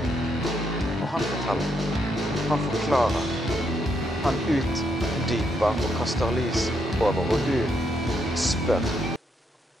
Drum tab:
CC |x-x-x-x-|--------|x-------|--------|
HH |--------|--------|--o-o-o-|o-o-o-o-|
SD |--o---o-|oo-oo-oo|--o---o-|--o---o-|
BD |o---o---|--o-----|o-o-o-o-|o-o-o-o-|

CC |--------|--------|
HH |o-o-o-o-|o-o-o-o-|
SD |--o---o-|--o---o-|
BD |o-o-o-o-|o-o-o-o-|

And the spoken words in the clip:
Og han forteller. Han forklarer. Han utdyper og kaster lys over, og du spør.